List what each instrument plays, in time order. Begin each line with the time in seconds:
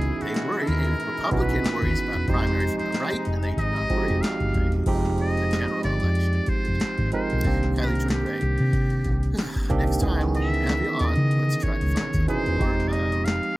Already playing: horn section B2 G#3 E4, tine electric piano E3 B3 C#4 D#4 G#4, muted trumpet G#4
0.02 closed hi-hat
0.21 muted trumpet F#4, muted fingered electric bass stroke, closed hi-hat
0.34 snare, closed hi-hat
0.52 closed hi-hat
0.62 muted trumpet A4
0.67 fingered electric bass D#2, muted trumpet A#4, snare, closed hi-hat
0.84 closed hi-hat
1.00 closed hi-hat
1.17 muted fingered electric bass stroke, closed hi-hat
1.31 fingered electric bass B1, tine electric piano E3 B3 C#4 D#4 F#4, muted trumpet B4, kick, closed hi-hat
1.49 closed hi-hat
1.64 muted fingered electric bass stroke, snare, closed hi-hat
1.82 fingered electric bass D#2, kick, closed hi-hat
1.96 closed hi-hat
2.13 fingered electric bass E1, closed hi-hat
2.28 fingered electric bass F1, horn section C3 G#3 D#4, tine electric piano F3 G3 C4 D#4 G4, muted trumpet C5, kick, closed hi-hat
2.35 tine electric piano G#3
2.47 snare, closed hi-hat
2.60 closed hi-hat
2.78 muted trumpet C5, muted fingered electric bass stroke, closed hi-hat
2.92 snare, closed hi-hat
3.10 muted fingered electric bass stroke, closed hi-hat
3.25 fingered electric bass F1, closed hi-hat
3.43 closed hi-hat
3.57 fingered electric bass G#1, muted trumpet D#5, kick, closed hi-hat
3.76 closed hi-hat
3.90 tine electric piano F3 G#3 C4 D#4 F#4, kick, closed hi-hat
3.98 tine electric piano G4
4.08 fingered electric bass F1, closed hi-hat
4.21 muted trumpet F5, snare, closed hi-hat
4.40 fingered electric bass G1, kick, closed hi-hat
4.54 fingered electric bass E1, kick, closed hi-hat
4.72 closed hi-hat
4.86 fingered electric bass F1, tine electric piano F3 G#3 C4 D#4 G4, kick, closed hi-hat, crash
5.05 snare, closed hi-hat
5.18 muted trumpet D#5, closed hi-hat
5.37 closed hi-hat
5.51 snare, closed hi-hat
5.68 closed hi-hat
5.83 fingered electric bass G1, muted trumpet D5, snare, closed hi-hat
6.00 fingered electric bass F2, closed hi-hat
6.15 closed hi-hat
6.33 closed hi-hat
6.46 muted trumpet C5, muted fingered electric bass stroke, kick, closed hi-hat
6.65 fingered electric bass F1, closed hi-hat
6.80 snare, closed hi-hat
6.98 fingered electric bass G#1, kick, closed hi-hat
7.12 tine electric piano F3 G#3 C4 D#4 A#4, muted trumpet C5, closed hi-hat
7.30 fingered electric bass B1, closed hi-hat
7.44 fingered electric bass C2, tine electric piano D#3 A#3 C4 D4 G4, kick, closed hi-hat
7.63 snare, closed hi-hat
7.76 muted trumpet A#4, closed hi-hat
7.95 closed hi-hat
8.08 muted trumpet G4, snare, closed hi-hat
8.26 closed hi-hat
8.41 fingered electric bass C2, closed hi-hat
8.58 fingered electric bass C3, closed hi-hat
8.73 kick, closed hi-hat
8.90 closed hi-hat
9.04 fingered electric bass C2, kick, closed hi-hat
9.23 closed hi-hat
9.37 snare, closed hi-hat
9.55 kick, closed hi-hat
9.69 fingered electric bass C2, tine electric piano D#3 A#3 C4 D4 G4, kick, closed hi-hat
9.87 closed hi-hat
10.01 fingered electric bass C#2, tine electric piano D#3 E3 B3 C#4 G#4, kick, closed hi-hat
10.21 snare, closed hi-hat
10.35 muted trumpet E5, closed hi-hat
10.54 closed hi-hat
10.67 snare, closed hi-hat
10.84 closed hi-hat
10.99 fingered electric bass D#2, muted trumpet D#5, snare, closed hi-hat
11.16 fingered electric bass C#3, closed hi-hat
11.31 closed hi-hat
11.49 closed hi-hat
11.62 muted trumpet C#5, muted fingered electric bass stroke, kick, closed hi-hat
11.81 fingered electric bass C#2, closed hi-hat
11.96 snare, closed hi-hat
12.14 fingered electric bass D#2, kick, closed hi-hat
12.27 tine electric piano B2 E3 C#4 D#4 G#4, muted trumpet C5, closed hi-hat
12.46 fingered electric bass E1, closed hi-hat
12.60 fingered electric bass F1, tine electric piano F3 G#3 C4 D#4 G4, kick, closed hi-hat
12.80 snare, closed hi-hat
12.88 muted trumpet D5
12.92 muted trumpet D#5, closed hi-hat
13.12 closed hi-hat
13.25 muted trumpet F5, snare, closed hi-hat
13.43 closed hi-hat